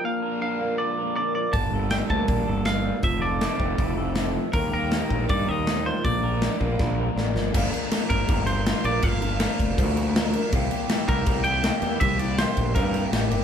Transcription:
<<
  \new Staff \with { instrumentName = "Clean electric guitar" } { \time 4/4 \key g \dorian \tempo 4 = 160 f''4 f''4 d''4 d''8 d''8 | a''4 g''8 a''4. f''4 | e''8 d''2. r8 | bes'8 bes'4. d''8 ees''4 c''8 |
d''2. r4 | r4. bes'4 c''4 d''8 | f''2. r4 | r4. bes'4 g''4. |
e''8 d''8 c''4 bes'4 r4 | }
  \new Staff \with { instrumentName = "Clean electric guitar" } { \time 4/4 \key g \dorian bes,8 bes'8 d'8 bes8 d'8 bes'8 d'8 f8 | g,8 a'8 d'8 bes8 d'8 a'8 d'8 g8 | f8 a'8 e'8 c'8 e'8 a'8 e'8 f8 | ees8 bes'8 ees'8 g8 ees'8 bes'8 ees'8 f8 |
bes,8 bes'8 d'8 bes8 d'8 bes'8 d'8 f8 | <g, d f bes d' bes'>8 <f bes d' bes'>8 <f bes d' bes'>4 <g, d f bes d' bes'>8 <f bes d' bes'>8 <f bes d' bes'>8 <f bes d' bes'>8 | <g, d f bes d' bes'>8 <f bes d' bes'>8 <f bes d' bes'>4 <g, d f bes d' bes'>8 <f bes d' bes'>8 <f bes d' bes'>8 <f bes d' bes'>8 | <c g bes e' g'>8 <bes e' g'>8 <g bes e' g'>4 <c g bes e' g'>8 <bes e' g'>8 <g bes e' g'>8 <bes e' g'>8 |
<c g bes e' g'>8 <bes e' g'>8 <g bes e' g'>4 <c g bes e' g'>8 <bes e' g'>8 <g bes e' g'>8 <bes e' g'>8 | }
  \new Staff \with { instrumentName = "Overdriven electric guitar" } { \time 4/4 \key g \dorian <bes, d f bes d' bes'>1 | <g, d g bes d'>1 | <f c' a'>1 | <ees g bes ees' g'>1 |
<bes, d f bes d' bes'>1 | r1 | r1 | r1 |
r1 | }
  \new Staff \with { instrumentName = "Fingered electric bass" } { \clef bass \time 4/4 \key g \dorian r1 | g,,8 g,,4 d,8 bes,,8 g,,4. | f,,4. f,,8 f,,2 | ees,8 ees,4 bes,,8 g,8 ees,4. |
bes,,4. bes,,8 bes,,4 a,,8 g,,8 | g,,8 r4 g,,8 g,,4. bes,,8 | g,,4. f,,8 d,2 | c,8 r4 c,8 c,4. e,8 |
c,4. bes,,8 g,4 a,,8 g,,8 | }
  \new DrumStaff \with { instrumentName = "Drums" } \drummode { \time 4/4 r4 r4 r4 r4 | <hho bd>4 <hho sn>8 bd8 <hho bd>4 <hho sn>4 | <hho bd>4 <hho sn>8 bd8 <hho bd>4 <hho sn>4 | <hho bd>4 <hho sn>8 bd8 <hho bd>4 <hho sn>4 |
<hho bd>4 <hho sn>8 bd8 <bd sn>4 sn8 sn8 | <cymc bd>8 cymc8 <cymc sn>8 <cymc bd>8 <cymc bd>8 cymc8 <cymc sn>8 cymc8 | <cymc bd>8 cymc8 <cymc sn>8 <cymc bd>8 <cymc bd>8 cymc8 <cymc sn>8 cymc8 | <cymc bd>8 cymc8 <cymc sn>8 <cymc bd>8 <cymc bd>8 cymc8 <cymc sn>8 cymc8 |
<cymc bd>8 cymc8 <cymc sn>8 <cymc bd>8 <cymc bd>8 cymc8 <cymc sn>8 cymc8 | }
>>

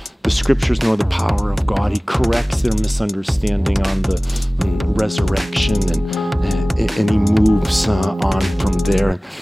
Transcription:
<<
  \new Staff \with { instrumentName = "Tine electric piano" } { \time 4/4 \key f \minor \tempo 4 = 158 r1 | r1 | r1 | <f c' aes'>4. <f c' aes'>4 <f c' aes'>4. |
<f c' aes'>2 r8 <f c' aes'>4 <f c' aes'>8 | <f c' aes'>4. <f c' aes'>4 <f c' aes'>4. | }
  \new Staff \with { instrumentName = "808-style bass" } { \clef bass \time 4/4 \key f \minor r8 f,,4 f,,8 r8 f,8. f,,8. | f,,8 f,8 r8 f,,8. aes,,16 f,,4~ f,,16 r16 | r8 f,,8. f,16 f,,4 f,,4. | f,,8 f,,8 r8 f,,8 r8 f,,4~ f,,16 r16 |
r8 f,,4 f,,8 r8 f,8. f,,8. | f,,8 f,8 r8 f,,16 f,8 g,,16 f,,4. | }
  \new DrumStaff \with { instrumentName = "Drums" } \drummode { \time 4/4 hh8 bd8 hh8 <hh bd>8 <hh sn>8 <hh bd>8 hh16 bd16 hh8 | <hh bd>8 bd8 hh8 <hh bd>16 <hh bd>16 \tuplet 3/2 { <hh sn>16 r16 r16 <hh bd>16 hh16 hh16 hh16 hh16 hh16 hh16 r16 r16 } | hh8 bd8 hh8 <hh bd>16 <hh bd>16 \tuplet 3/2 { <hh sn>16 r16 r16 <hh bd>16 hh16 hh16 hh16 hh16 hh16 hh16 r16 r16 } | <hh bd>8 bd8 hh8 <hh bd>16 <hh bd>16 \tuplet 3/2 { <hh sn>16 r16 r16 <hh bd>16 hh16 hh16 hh16 hh16 hh16 hh16 r16 r16 } |
hh8 bd8 hh8 <hh bd>8 <hh sn>8 <hh bd>8 hh16 bd16 hh8 | <hh bd>8 bd8 hh8 <hh bd>16 <hh bd>16 \tuplet 3/2 { <hh sn>16 r16 r16 <hh bd>16 hh16 hh16 hh16 hh16 hh16 hh16 r16 r16 } | }
>>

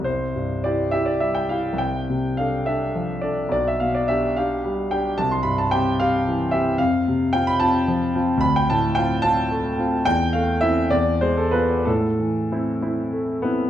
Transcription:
\new Staff \with { instrumentName = "Grand piano" } { \time 6/8 \key c \major \tempo 4. = 71 << { c''4 d''8 e''16 d''16 e''16 g''16 f''8 | g''4 f''8 e''4 d''8 | d''16 e''16 f''16 d''16 e''8 f''4 g''8 | a''16 c'''16 b''16 a''16 g''8 f''4 e''8 |
\key a \minor f''4 g''16 b''16 a''4. | b''16 g''16 a''8 g''8 a''4. | g''8 f''8 e''8 d''8 c''16 a'16 b'8 | a'2~ a'8 b8 | } \\ { c,8 g,8 <e' g'>8 <e' g'>8 g8 <e' g'>8 | c,8 c8 <d' a'>8 <d' a'>8 f8 <d' a'>8 | b,,8 b,8 <d' g'>8 <d' g'>8 g8 <d' g'>8 | c,8 g,8 <c' g'>8 <c' g'>8 e8 <c' g'>8 |
f,8 c8 <c' f'>8 <c' f'>8 f8 <c' f'>8 | d,8 a,8 <c' f'>8 <c' f'>8 a8 <c' f'>8 | e,8 a8 <c' e'>8 e,8 gis8 <b f'>8 | a,8 e8 <c' e'>8 <c' e'>8 a8 <c' e'>8 | } >> }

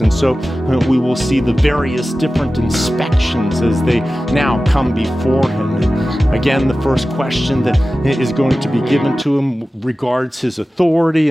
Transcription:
<<
  \new Staff \with { instrumentName = "Analog polysynth" } { \time 4/4 \key e \major \tempo 4 = 78 <e gis b dis' fis'>2.~ <e gis b dis' fis'>8 <e gis b dis' fis'>8 | <e gis b dis' fis'>2.~ <e gis b dis' fis'>8 <e gis b dis' fis'>8 | <e gis b dis' fis'>2.~ <e gis b dis' fis'>8 <e gis b dis' fis'>8 | }
  \new Staff \with { instrumentName = "Fingered electric bass" } { \clef bass \time 4/4 \key e \major e,16 r16 e,8 r8 b,,16 b,,16 r16 e,16 r8 e,,8 b,,16 r16 | e,16 r16 e,8 r8 b,,16 b,,16 r16 e,8. gis,8. b,,16 | cis,16 r16 cis,8 r8 b,,16 gis,16 r16 cis,16 r8 cis8 gis,16 r16 | }
  \new DrumStaff \with { instrumentName = "Drums" } \drummode { \time 4/4 <hh bd>8 hh8 <hh sn>8 hh8 <hh bd>8 hh8 <hh sn>8 hh8 | <hh bd>8 hh8 <hh sn>8 hh8 <hh bd>8 hh8 <hh sn>8 <hh bd>8 | <hh bd>8 hh8 <hh sn>8 hh8 <hh bd>8 hh8 <hh sn>8 hh8 | }
>>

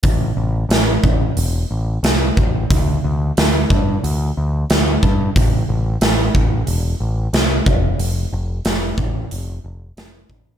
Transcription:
<<
  \new Staff \with { instrumentName = "Picked electric bass" } { \clef bass \time 4/4 \key f \lydian \tempo 4 = 91 a,,8 a,,8 a,,8 a,,8 e,,8 a,,8 c,8 a,,8 | d,8 d,8 d,8 g,8 d,8 d,8 d,8 g,8 | a,,8 a,,8 a,,8 a,,8 e,,8 a,,8 c,8 f,,8 | f,,8 f,,8 f,,8 a,,8 f,,8 f,,8 f,,8 a,,8 | }
  \new DrumStaff \with { instrumentName = "Drums" } \drummode { \time 4/4 <hho bd>4 <hho sn>8 bd8 hho4 <hho sn>8 bd8 | <hho bd>4 <hho sn>8 bd8 hho4 <hho sn>8 bd8 | <hho bd>4 <hho sn>8 bd8 hho4 <hho sn>8 bd8 | hho4 <hho sn>8 bd8 hho4 <hho sn>8 bd8 | }
>>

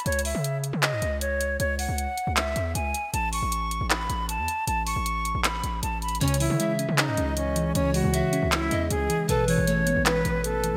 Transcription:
<<
  \new Staff \with { instrumentName = "Flute" } { \time 4/4 \key cis \minor \tempo 4 = 156 cis''8 e''4. dis''4 cis''4 | cis''8 fis''4. e''4 gis''4 | a''8 cis'''4. b''4 a''4 | a''8 cis'''4. b''4 a''8 b''8 |
cis'8 e'4. dis'4 cis'4 | cis'8 fis'4. e'4 gis'4 | a'8 cis''4. b'4 a'4 | }
  \new Staff \with { instrumentName = "Pan flute" } { \time 4/4 \key cis \minor r1 | r1 | r1 | r1 |
cis''4 e''4 dis''2 | cis''4 e''4. dis''8 r4 | b'4 cis''4 b'2 | }
  \new Staff \with { instrumentName = "Ambient pad" } { \time 4/4 \key cis \minor << { r1 | r1 | r1 | r1 |
<gis cis' gis'>1~ | <gis cis' gis'>1 | <a b a'>1 | } \\ { r1 | r1 | r1 | r1 |
e1~ | e1~ | e1 | } >> }
  \new Staff \with { instrumentName = "Synth keys" } { \clef bass \time 4/4 \key cis \minor r1 | r1 | r1 | r1 |
cis8 e8 gis8 cis'8 cis''8 cis'4 e8 | cis8 e8 gis8 cis'8 cis''8 cis'4 e8 | b,8 e8 a8 b8 b'8 b4 e8 | }
  \new Staff \with { instrumentName = "808-style bass" } { \clef bass \time 4/4 \key cis \minor cis,8. cis4 cis8 gis,16 cis,4. | cis,8. cis,8 r8 cis,8. e,8 cis,8 r8 | a,,8. a,,4 a,,8. a,,8. e,16 r8 | a,,8. a,,4 a,,8. a,,8 a,,4 |
cis,8. cis4 cis8 gis,16 cis,4. | cis,8. cis,8 r8 cis,8. e,8 cis,8 r8 | a,,8. a,,4 a,,8. a,,4~ a,,16 e,16 | }
  \new DrumStaff \with { instrumentName = "Drums" } \drummode { \time 4/4 \tuplet 3/2 { hh16 hh16 hh16 hho16 r16 r16 } hh8 hh8 <hc hh>8 hh8 hh8 hh8 | hh8 hho8 hh8 hh8 <hc hh>8 hh8 hh8 hh8 | hh8 hho8 hh8 hh8 <hc hh>8 hh8 hh8 hh8 | hh8 hho8 hh8 hh8 <hc hh>8 hh8 \tuplet 3/2 { hh16 r16 r16 hh16 hh16 hh16 } |
\tuplet 3/2 { hh16 hh16 hh16 hho16 r16 r16 } hh8 hh8 <hc hh>8 hh8 hh8 hh8 | hh8 hho8 hh8 hh8 <hc hh>8 hh8 hh8 hh8 | hh8 hho8 hh8 hh8 <hc hh>8 hh8 hh8 hh8 | }
>>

